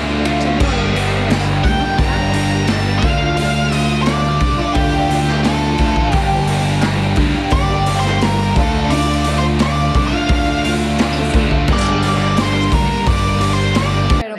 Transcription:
Already playing: D2 D3 F3 A3 D4 F4
0.24 D3 F3 A3 D4 F4, ride
0.57 G1 G2 D3 G3 A#3 D4 G4, kick, crash
0.61 D4
0.93 G2 D3 G3 A#3 D4 G4, open hi-hat
1.27 G2 D3 G3 A#3 D4 G4, open hi-hat
1.32 snare
1.45 G3 A#3 D4 G4
1.61 D2 G2 D3 G3 A#3 D4 G5, muted clean electric guitar stroke, kick, open hi-hat
1.79 G3 A#3 D4 G4
1.96 G1 G2 D3 G3 A#3 D4 G4 A#5, kick, open hi-hat
2.15 G3 A#3 D4 G4
2.31 G2 D3 G3 A#3 D4 G4, open hi-hat
2.65 G2 D3 G3 A#3 D4 G4, snare, open hi-hat
2.70 A5
2.84 G3 A#3 D4 G4
2.99 D2 D3 F3 A3 D4 F5, kick
3.03 F4, open hi-hat
3.19 A3 D4 F4
3.35 D3 F3 A3 D4 F4, open hi-hat
3.69 D3 F3 A3 D4, open hi-hat
3.74 F4 D#5
4.02 D3 F3 A3 D4 D5, open hi-hat
4.07 A3 D4 F4, snare
4.23 A3 D4 F4
4.40 C2 D3 F3 A3 D4, muted clean electric guitar stroke, kick, open hi-hat
4.57 A3 D4 F4
4.73 D2 D3 F3 A3 D4 G4, kick, open hi-hat
4.77 F4
4.91 A3 D4 F4
5.09 D3 F3 A3 D4 F4, open hi-hat
5.28 snare
5.43 D3 F3 A3 D4 F4 A4, snare, open hi-hat
5.60 A3 D4 F4
5.78 D2 D3 F3 A3 D4, kick, snare, open hi-hat
5.95 A1 A3 D4 F4, kick
6.12 G1 G2 D3 G3 A#3 D4 G4, kick, open hi-hat
6.47 G2 D3 G3 A#3 D4 G4, open hi-hat
6.81 G2 D3 G3 A#3 D4 G4, snare, open hi-hat
6.99 G3 A#3 D4 G4
7.16 D2 G2 D3 G3 A#3 D4, muted clean electric guitar stroke, kick, open hi-hat
7.35 G3 A#3 D4 G4
7.50 G1 G2 D3 G3 A#3 D4 D5, kick, open hi-hat
7.55 G4
7.70 G3 A#3 D4 G4
7.86 G2 D3 G3 A#3 D4 G4, open hi-hat
7.99 C5
8.05 snare
8.21 G2 D3 G3 A#3 D4 G4 A#4, snare, open hi-hat
8.38 G3 A#3 D4 G4
8.55 D2 D3 F3 A3 D4 F4 A4, kick, open hi-hat
8.72 A3 D4 F4
8.89 D3 F3 A3 D4 F4 D5, open hi-hat
9.24 D3 F3 A3 D4 F4, open hi-hat
9.38 C5
9.58 D3 F3 A3 D4 F4 D5, snare, open hi-hat
9.76 A3 D4 F4
9.93 C2 D3 F3 A3 D4, muted clean electric guitar stroke, kick, open hi-hat
10.07 F5
10.11 A3 D4 F4
10.29 D2 D3 F3 A3 D4 F4, kick, open hi-hat
10.46 A3 D4 F4
10.63 D3 F3 A3 D4 F4, open hi-hat
10.97 D3 F3 A3 D4 F4, snare, open hi-hat
11.15 A3 D4 F4
11.33 D2 D3 F3 A3 D4, kick, open hi-hat
11.49 D2 A3 D4 F4, kick
11.66 G1 G2 D3 G3 A#3 D4 A#4 D5, kick, crash
11.70 G3 A#3 D4 D5
12.03 G2 D3 G3 A#3 D4, open hi-hat
12.18 D5
12.37 G2 D3 G3 A#3 D4, snare, open hi-hat
12.41 C5
12.71 D2 G2 D3 G3 A#3 D4 A#4, kick, open hi-hat
13.06 G1 G2 D3 G3 A#3 D4 D5, kick, open hi-hat
13.40 G2 D3 G3 A#3 D4, open hi-hat
13.53 C5
13.74 G2 D3 G3 A#3 D4 D5, snare, open hi-hat
14.10 D2 D3 F3 A3 D4 A4, kick, snare, open hi-hat

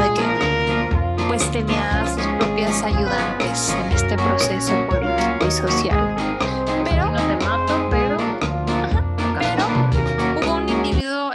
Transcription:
Already playing: A#1 G#3 D4 F4 G#4
0.17 F3 A#3 D4 F4 A#4, closed hi-hat
0.41 D2, muted clean electric guitar stroke, cross-stick
0.67 F3 A#3 D4 F4, closed hi-hat
0.91 F2 F3 A#3 D4 F4, kick
1.17 F3 A#3 D4 F4, closed hi-hat
1.40 D2, cross-stick
1.67 F3 A#3 D4 F4, open hi-hat
1.91 C#2 F3 G#3 C#4 F4, kick, hi-hat pedal
2.05 cross-stick
2.17 F3 G#3 C#4 F4 G#4, closed hi-hat
2.41 G#1, muted clean electric guitar stroke, cross-stick
2.67 F3 G#3 C#4 F4, closed hi-hat
2.91 G#1 G#3 C#4 F4 G#4, kick
3.04 B3 F4 G#4 B4
3.17 F3 G#3 C#4 F4, closed hi-hat
3.40 A#1 A#3 C#4 F4 A#4, cross-stick
3.67 G#1 F3 G#3 C#4 F4, open hi-hat
3.91 F#1 A#3 C#4 F#4 A#4, kick, hi-hat pedal
4.16 F#3 A#3 C#4 F#4 A#4 C#5, closed hi-hat
4.41 A#1, muted clean electric guitar stroke, cross-stick
4.67 F#3 A#3 C#4 F#4, closed hi-hat
4.90 C#2 C#4 F#4 A#4 C#5, kick
5.02 F4 A#4 C#5 F5
5.17 F#3 A#3 C#4 F#4, closed hi-hat
5.40 D#2 D#4 F#4 A#4 D#5, cross-stick
5.67 F#3 A#3 C#4 F#4, closed hi-hat
5.90 G#1 G#3 C4 D#4 G#4, kick
6.17 G#3 A#3 C4 D#4 G#4 A#4, closed hi-hat
6.40 C2 C4 D#4 G#4 C5, muted clean electric guitar stroke, cross-stick
6.67 G#3 C4 D#4 G#4, closed hi-hat
6.91 D#2 D#4 G#4 C5 D#5, kick
7.17 G#3 C4 D#4 G#4, closed hi-hat
7.40 F1 C4 D#4 G#4 C5, cross-stick
7.67 G#3 C4 D#4 G#4, closed hi-hat
7.91 A#1 G#3 D4 F4 G#4, kick
8.17 A#3 D4 F4 A#4, closed hi-hat
8.28 F#3 F#4
8.40 D2 F3 A#3 D4 F4, muted clean electric guitar stroke, cross-stick
8.67 A#3 D4 F4 A#4, closed hi-hat
8.91 F2 F3 A#3 D4 A#4, kick
9.18 A#3 D4 F4 A#4, closed hi-hat
9.41 A#1 B3 D4 F4 B4, snare
9.58 snare
9.68 A#3 D4 F4 A#4
9.75 floor tom
9.92 D#2 A#3 C#4 F#4 A#4, kick, closed hi-hat
10.06 cross-stick
10.18 A#3 C#4 F#4 A#4, closed hi-hat
10.42 C#2 G#3 C#4 G#4, muted clean electric guitar stroke, cross-stick, closed hi-hat
10.68 A#3 C#4 F#4 A#4, closed hi-hat
10.92 D#2 F#3 A#3 C#4 F#4, kick, closed hi-hat

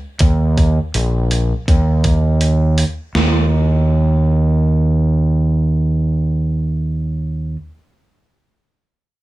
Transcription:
0.19 D#2, kick, open hi-hat
0.58 kick, open hi-hat
0.94 A#1, open hi-hat
1.31 open hi-hat
1.68 D#2, kick, open hi-hat
2.04 kick, open hi-hat
2.41 open hi-hat
2.78 open hi-hat
3.15 D#2, snare

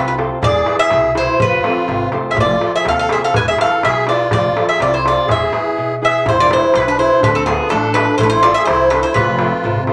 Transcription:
Already playing: C2 C3 F4
0.08 B4
0.17 F4 A4 C5, darbuka tek
0.42 E1 E3 G#4 D5, darbuka dum
0.55 darbuka tek
0.66 E4 G#4 B4, darbuka tek
0.78 G#4 E5
0.90 C2 B2, darbuka tek
1.14 E4 G#4 B4 C5, darbuka tek
1.39 F1 F3 F4 B4, darbuka dum
1.64 C4 F4 A4, darbuka tek
1.76 darbuka tek
1.88 G#1 C3, darbuka tek
2.12 F1 F4 A4 C5, darbuka tek
2.29 G#4 E5
2.36 F1 F3 F4, darbuka dum
2.40 D5
2.50 darbuka tek
2.60 F4 A4 C5, darbuka tek
2.74 G#4 E5
2.85 D#2 C3 A4 F5, darbuka tek
2.98 A4 F5
3.09 F4 G#4 A4 C5 E5, darbuka tek
3.24 A4 F5
3.33 E1 E3 B4 G#5, darbuka dum
3.47 G#4 E5, darbuka tek
3.58 E4 G#4 A4 B4 F5, darbuka tek
3.83 B1 B2 G#4 E5, darbuka tek
4.07 E4 F4 G#4 B4 D5, darbuka tek
4.31 F1 F3 F4 D5, darbuka dum
4.45 darbuka tek
4.56 F4 A4 C5, darbuka tek
4.68 G#4 E5
4.80 C2 C3 F4 D5, darbuka tek
4.91 E4 C5
5.03 F4 A4 C5, darbuka tek
5.08 D5
5.26 E1 E3 G#4, darbuka dum
5.31 E5
5.42 darbuka tek
5.52 E4 G#4 B4, darbuka tek
5.66 darbuka tek
5.77 B2
6.02 E4 G#4 B4 E5
6.26 E1 E3 E4 C5, darbuka dum
6.38 F4 D5
6.49 E4 G#4 B4 C5, darbuka tek
6.74 B1 B2 E4 B4, darbuka tek
6.86 D4 B4
6.98 E4 G#4 B4 C5
7.20 D2 D3 D4 B4, darbuka dum
7.33 C4 A4
7.46 B3 D4 F4 G#4 A4, darbuka tek
7.70 A1 A3 D4 A4, darbuka tek
7.94 D4 F4 A4 B4, darbuka tek
8.18 A1 A3 E4 C5, darbuka dum
8.23 D4 B4
8.30 E4 C5
8.43 E4 F4 A4 C5 D5, darbuka tek
8.54 G#4 E5
8.65 C2 E3 E4 C5, darbuka tek
8.90 D4 E4 A4 B4 C5, darbuka tek
9.03 E4 C5
9.14 F1 F3 F4 B4, darbuka dum
9.27 darbuka tek
9.39 C4 F4 A4, darbuka tek
9.51 darbuka tek
9.63 G#1 C3, darbuka dum
9.75 darbuka dum
9.87 F4 A4 C5, darbuka tek

